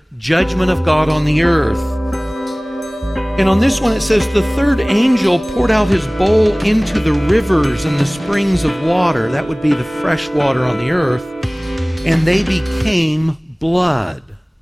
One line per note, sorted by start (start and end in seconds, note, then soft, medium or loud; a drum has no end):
0.39 0.71 A1 medium
0.39 1.40 C4 medium
0.39 1.40 G4 medium
0.39 1.41 B4 medium
0.39 8.68 D5 medium
0.75 0.92 E2 medium
0.94 1.41 G1 medium
1.10 tambourine medium
1.44 2.15 C2 loud
1.44 2.09 C4 medium
1.44 2.09 G4 medium
1.44 2.10 B4 medium
2.12 2.30 A1 medium
2.12 3.12 C4 medium
2.12 3.13 G4 medium
2.12 3.13 B4 medium
2.12 triangle medium
2.47 tambourine medium
2.82 triangle medium
3.01 3.14 A1 medium
3.16 3.47 A1 medium
3.16 4.16 C4 medium
3.16 4.16 G4 medium
3.16 4.17 B4 medium
3.51 3.68 E2 medium
3.70 4.17 G1 medium
3.85 tambourine medium
4.19 4.86 C2 loud
4.19 4.85 C4 medium
4.19 4.85 G4 medium
4.19 4.86 B4 medium
4.88 5.88 C4 medium
4.88 5.89 G4 medium
4.88 5.89 B4 medium
5.24 tambourine medium
5.43 triangle medium
5.58 5.89 A1 medium
5.92 6.23 A1 medium
5.92 6.92 D4 medium
5.92 6.92 E4 medium
5.92 6.93 A4 medium
5.92 6.93 B4 medium
5.92 kick loud
5.92 ride medium
6.26 6.44 E2 medium
6.26 ride medium
6.46 6.93 G1 medium
6.46 ride soft
6.60 snare medium
6.60 ride medium
6.60 tambourine medium
6.82 snare medium
6.95 7.66 C2 loud
6.95 7.61 D4 medium
6.95 7.61 E4 medium
6.95 7.61 A4 medium
6.95 7.61 B4 loud
6.95 ride medium
7.14 ride soft
7.29 kick loud
7.29 ride medium
7.64 7.82 A1 medium
7.64 8.64 D4 medium
7.64 8.64 E4 medium
7.64 8.65 A4 medium
7.64 8.65 B4 medium
7.64 ride medium
7.64 triangle medium
7.86 snare soft
7.98 snare loud
7.98 ride medium
7.98 tambourine medium
8.20 snare soft
8.33 ride medium
8.33 triangle medium
8.53 8.66 A1 medium
8.68 9.68 D4 medium
8.68 9.68 E4 medium
8.68 9.68 A4 medium
8.68 9.69 B4 medium
9.71 10.37 D4 loud
9.71 10.37 E4 medium
9.71 10.37 A4 medium
9.71 10.37 B4 medium
10.40 11.40 D4 medium
10.40 11.40 E4 medium
10.40 11.41 A4 medium
10.40 11.41 B4 medium
11.43 11.74 A1 medium
11.43 12.43 C4 medium
11.43 12.44 G4 medium
11.43 12.44 B4 medium
11.43 kick loud
11.43 crash medium
11.43 ride medium
11.43 tambourine medium
11.63 tambourine soft
11.78 11.95 E2 medium
11.78 ride medium
11.97 12.44 G1 medium
11.97 ride soft
11.97 tambourine medium
12.12 snare loud
12.12 ride medium
12.12 tambourine medium
12.31 snare medium
12.31 tambourine soft
12.46 12.93 C2 loud
12.46 12.93 C4 medium
12.46 12.93 G4 medium
12.46 12.93 B4 loud
12.46 ride medium
12.66 ride soft
12.66 tambourine medium
12.80 kick loud
12.80 ride medium
12.80 tambourine medium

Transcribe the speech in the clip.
judgment of God on the earth. And on this one it says, The third angel poured out his bowl into the rivers and the springs of water. That would be the fresh water on the earth. And they became blood,